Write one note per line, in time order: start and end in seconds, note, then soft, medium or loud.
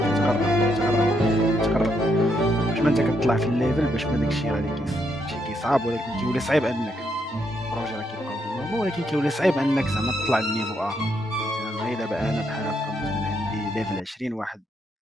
0.00 0.37 G#1 medium
0.00 1.21 G#2 medium
0.00 0.37 G#2 medium
0.00 0.10 F3 medium
0.00 0.10 B3 medium
0.00 1.21 D4 soft
0.00 0.33 D4 medium
0.00 0.31 D4 medium
0.00 0.10 B4 medium
0.00 0.39 D5 soft
0.00 0.09 D5 medium
0.00 0.31 D5 medium
0.00 0.06 F5 medium
0.00 0.69 D6 medium
0.12 1.09 G#3 soft
0.19 0.29 F3 medium
0.19 0.30 B3 medium
0.19 1.21 B3 medium
0.19 0.30 B4 medium
0.19 0.29 D5 medium
0.19 0.25 F5 medium
0.31 0.42 E4 medium
0.31 0.98 F4 medium
0.31 0.41 E5 medium
0.38 0.75 G#1 medium
0.38 0.75 G#2 medium
0.38 0.49 F3 medium
0.38 0.50 B3 medium
0.38 0.70 F4 medium
0.38 0.49 B4 medium
0.38 1.21 D5 medium
0.38 0.49 D5 medium
0.38 0.44 F5 medium
0.38 0.70 F5 medium
0.50 0.89 B4 medium
0.58 0.68 F3 medium
0.58 0.70 B3 medium
0.58 0.68 B4 soft
0.58 0.68 D5 medium
0.58 0.64 F5 medium
0.58 0.79 F5 soft
0.70 0.83 E4 medium
0.70 0.82 E4 medium
0.70 0.80 E5 medium
0.70 1.21 D6 medium
0.79 1.15 G#1 medium
0.79 1.15 G#2 medium
0.79 0.88 F3 medium
0.79 0.89 B3 medium
0.79 1.10 F4 medium
0.79 1.12 F4 medium
0.79 0.88 B4 medium
0.79 0.88 D5 medium
0.79 0.85 F5 medium
0.79 1.09 F5 medium
0.79 1.21 F5 medium
0.90 1.21 B4 medium
0.97 1.07 F3 medium
0.97 1.09 B3 medium
0.97 1.21 F4 medium
0.97 1.07 B4 medium
0.97 1.08 D5 medium
0.97 1.03 F5 medium
1.09 1.21 G#3 medium
1.09 1.21 G#4 medium
1.09 1.20 G#4 medium
1.09 1.13 G#5 medium
1.18 1.54 A1 medium
1.18 1.54 A2 medium
1.18 2.40 A2 medium
1.18 1.75 A2 medium
1.18 1.27 E3 medium
1.18 1.28 C#4 medium
1.18 1.49 E4 medium
1.18 1.50 E4 medium
1.18 1.27 A4 medium
1.18 1.28 C#5 medium
1.18 1.24 E5 medium
1.18 1.48 E5 medium
1.30 2.27 E3 soft
1.38 1.47 E3 medium
1.38 1.48 C#4 medium
1.38 2.39 C#4 soft
1.38 1.47 A4 medium
1.38 1.47 C#5 medium
1.38 1.44 E5 medium
1.48 2.17 E4 medium
1.48 1.59 F4 medium
1.48 1.58 F5 medium
1.58 1.94 A1 medium
1.58 1.94 A2 medium
1.58 1.67 E3 medium
1.58 1.68 C#4 medium
1.58 1.72 G4 medium
1.58 2.39 A4 medium
1.58 1.67 A4 medium
1.58 1.67 C#5 medium
1.58 1.64 E5 medium
1.58 1.67 G5 medium
1.69 2.08 C#5 medium
1.78 1.87 E3 medium
1.78 1.88 C#4 medium
1.78 1.87 A4 soft
1.78 1.88 C#5 medium
1.78 1.84 E5 medium
1.78 1.98 E5 medium
1.89 1.99 F4 medium
1.89 1.99 F5 medium
1.89 2.40 A5 medium
1.98 2.33 A1 medium
1.98 2.33 A2 medium
1.98 2.07 E3 medium
1.98 2.07 C#4 medium
1.98 2.28 G4 medium
1.98 2.31 G4 medium
1.98 2.06 A4 medium
1.98 2.07 C#5 medium
1.98 2.04 E5 medium
1.98 2.40 E5 medium
1.98 2.07 G5 medium
2.09 2.40 C#5 medium
2.18 2.26 E3 medium
2.18 2.28 C#4 medium
2.18 2.40 E4 medium
2.18 2.26 A4 medium
2.18 2.27 C#5 medium
2.18 2.24 E5 medium
2.28 2.40 E3 soft
2.28 2.33 A4 medium
2.28 2.38 A4 medium
2.28 2.38 A5 medium
2.37 2.74 A#1 medium
2.37 2.73 A#2 medium
2.37 3.21 A#2 medium
2.37 2.46 D3 medium
2.37 2.47 D4 medium
2.37 2.50 G4 medium
2.37 2.46 G4 medium
2.37 2.68 G4 medium
2.37 2.43 D5 medium
2.37 2.47 D5 medium
2.37 2.67 G5 medium
2.48 2.67 A#3 soft
2.56 2.66 D3 medium
2.56 2.67 D4 medium
2.56 3.21 D4 soft
2.56 2.66 G4 medium
2.56 2.62 D5 soft
2.56 2.67 D5 soft
2.67 3.21 A#3 soft
2.67 2.72 F4 medium
2.67 2.73 F4 medium
2.67 2.78 F5 medium
2.75 3.14 A#1 medium
2.75 3.14 A#2 medium
2.75 2.87 D3 soft
2.75 2.87 D4 soft
2.75 3.07 E4 medium
2.75 2.98 G4 soft
2.75 2.86 G4 soft
2.75 2.83 D5 soft
2.75 3.08 E5 medium
2.80 3.09 E4 medium
2.80 2.88 D5 soft
2.89 3.21 D5 soft
2.97 3.07 D3 soft
2.97 3.08 D4 soft
2.97 3.07 G4 soft
2.97 3.64 G4 soft
2.97 3.03 D5 soft
2.97 3.08 D5 soft
3.08 3.13 D4 medium
3.08 3.14 D4 medium
3.08 3.13 D5 medium
3.08 3.63 G5 soft
3.18 3.57 A1 medium
3.18 3.57 A2 medium
3.18 3.64 A2 soft
3.18 3.28 E3 soft
3.18 3.28 C#4 medium
3.18 3.49 G4 medium
3.18 3.51 G4 medium
3.18 3.27 A4 soft
3.18 3.28 C#5 soft
3.18 3.24 E5 soft
3.18 3.28 G5 medium
3.30 3.64 E3 soft
3.38 3.49 E3 soft
3.38 3.49 C#4 soft
3.38 3.64 C#4 soft
3.38 3.49 A4 soft
3.38 3.49 C#5 soft
3.38 3.44 E5 soft
3.50 3.61 E4 medium
3.50 3.64 E4 soft
3.50 3.61 E5 soft
3.60 3.99 D2 soft
3.60 3.99 D3 medium
3.60 4.90 D3 soft
3.60 3.70 F3 soft
3.60 4.66 D4 medium
3.60 3.71 D4 soft
3.60 4.68 D4 medium
3.60 3.70 A4 soft
3.60 4.66 D5 medium
3.60 3.71 D5 soft
3.60 3.67 F5 soft
3.72 4.77 A3 soft
3.82 3.92 F3 soft
3.82 3.92 D4 soft
3.82 3.92 A4 soft
3.82 3.92 D5 soft
3.82 3.88 F5 soft
3.93 4.66 F4 soft
4.03 4.41 D2 soft
4.03 4.42 D3 soft
4.03 4.13 F3 soft
4.03 4.12 D4 soft
4.03 5.29 A4 soft
4.03 4.13 A4 soft
4.03 4.12 D5 soft
4.03 4.09 F5 soft
4.15 4.55 D5 soft
4.23 4.34 F3 soft
4.23 4.34 D4 soft
4.23 4.34 A4 soft
4.23 4.34 D5 soft
4.23 4.29 F5 soft
4.23 4.45 F5 soft
4.36 6.15 A5 soft
4.45 4.83 D2 soft
4.45 4.83 D3 soft
4.45 4.56 F3 soft
4.45 4.55 D4 soft
4.45 4.56 A4 soft
4.45 4.55 D5 soft
4.45 4.51 F5 soft
4.45 6.15 F5 soft
4.56 4.90 D5 soft
4.65 4.77 F3 soft
4.65 4.75 D4 soft
4.65 5.91 F4 soft
4.65 4.77 A4 soft
4.65 4.75 D5 soft
4.65 4.73 F5 soft
4.78 6.15 A3 soft
4.88 5.22 F1 soft
4.88 5.21 F2 medium
4.88 6.15 F2 soft
4.88 5.28 D5 medium
4.88 5.18 F5 medium
5.10 6.15 C4 soft
5.21 5.25 G5 medium
5.30 5.62 A3 soft
5.30 5.61 F4 soft
5.30 5.71 A4 soft
5.30 5.72 C5 soft
5.30 5.60 A5 medium
5.51 6.15 C5 soft
5.62 5.66 G5 soft
5.72 6.03 A3 soft
5.72 6.03 F4 soft
5.72 6.15 A4 soft
5.72 6.14 F5 soft
5.72 6.02 A5 medium
5.92 6.15 F4 soft
6.03 6.13 A#5 soft
6.12 6.46 G1 soft
6.12 6.45 G2 soft
6.12 7.39 G2 soft
6.12 7.37 E5 medium
6.12 6.44 C6 medium
6.34 7.39 A#3 soft
6.44 6.54 A#5 medium
6.54 6.86 A#3 soft
6.54 6.86 E4 soft
6.54 6.95 A#4 soft
6.54 6.85 A5 medium
6.76 7.16 E4 soft
6.87 6.96 G5 medium
6.96 7.27 A#3 soft
6.96 7.27 E4 soft
6.96 7.39 A#4 soft
6.96 7.26 C6 medium
7.18 7.39 E4 soft
7.29 7.38 A#5 soft
7.36 7.70 A1 medium
7.36 7.69 A2 medium
7.36 8.62 A2 soft
7.36 8.18 D5 medium
7.36 7.78 A5 medium
7.58 8.61 C4 soft
7.78 8.09 C4 soft
7.78 8.09 F4 soft
7.78 8.19 A4 soft
7.78 8.09 G5 medium
8.00 8.61 C5 soft
8.11 8.20 A5 soft
8.19 8.49 C4 soft
8.19 8.49 F4 soft
8.19 8.61 A4 soft
8.19 8.59 C5 soft
8.19 8.49 A#5 medium
8.40 8.61 F4 soft
8.52 8.61 A5 medium
8.59 8.91 A#1 soft
8.59 8.91 A#2 medium
8.59 9.82 A#2 soft
8.59 9.39 A#4 medium
8.59 8.90 G5 medium
8.80 10.00 A#3 soft
8.92 9.01 F5 medium
9.00 9.30 D4 soft
9.00 9.30 G4 soft
9.00 9.40 D5 soft
9.00 9.31 G5 medium
9.21 10.39 A#4 soft
9.32 9.41 A5 medium
9.40 9.70 D4 medium
9.40 9.70 G4 medium
9.40 9.80 D5 medium
9.40 9.82 D5 soft
9.40 9.60 A#5 medium
9.61 10.79 G4 soft
9.61 9.71 C6 medium
9.72 9.81 D6 medium
9.80 10.12 G1 medium
9.80 10.12 G2 medium
9.80 11.02 G2 soft
9.80 10.21 C5 medium
9.80 10.40 E6 medium
10.01 11.01 A#3 soft
10.20 10.49 E4 soft
10.20 10.99 A#4 soft
10.20 10.50 A#4 soft
10.20 10.59 E5 soft
10.40 11.01 A#4 soft
10.40 10.59 F6 medium
10.60 10.89 E4 medium
10.60 10.89 A#4 soft
10.60 11.39 E5 soft
10.60 10.68 E6 medium
10.80 11.01 G4 soft
10.91 10.94 D6 medium
10.99 11.31 A1 medium
10.99 11.31 A2 medium
10.99 12.22 A2 medium
10.99 11.39 A4 medium
10.99 11.07 C#6 medium
11.21 12.40 A3 soft
11.30 11.40 D6 medium
11.39 11.70 E4 medium
11.39 11.70 A4 soft
11.39 11.80 C#5 medium
11.39 11.79 E5 soft
11.39 11.70 C#6 medium
11.60 12.82 A4 soft
11.71 11.80 C#6 medium
11.79 12.10 E4 medium
11.79 12.10 A4 medium
11.79 12.22 E5 soft
11.79 13.04 E5 medium
11.79 12.00 A5 medium
12.01 12.22 E4 soft
12.20 12.53 D2 medium
12.20 12.78 D3 soft
12.20 13.05 D3 medium
12.20 12.49 F5 medium
12.41 13.05 A3 soft
12.52 12.56 G5 medium
12.61 12.93 D4 soft
12.61 12.92 A4 soft
12.61 13.24 D5 soft
12.61 12.92 A5 medium
12.83 13.05 A4 soft
12.93 13.03 G5 medium
13.02 13.36 G1 medium
13.02 13.36 G2 medium
13.02 13.47 G2 soft
13.02 13.34 D4 soft
13.02 13.34 A#4 soft
13.02 13.44 G5 soft
13.02 13.34 A5 medium
13.25 13.47 G4 soft
13.25 13.89 D5 soft
13.35 13.46 A#5 medium
13.45 13.79 A1 soft
13.45 13.79 A2 medium
13.45 14.00 A2 soft
13.45 14.00 F5 soft
13.45 14.00 A5 medium
13.68 14.00 A3 soft
13.88 14.00 D4 soft
13.88 14.00 F4 soft
13.88 14.00 D5 soft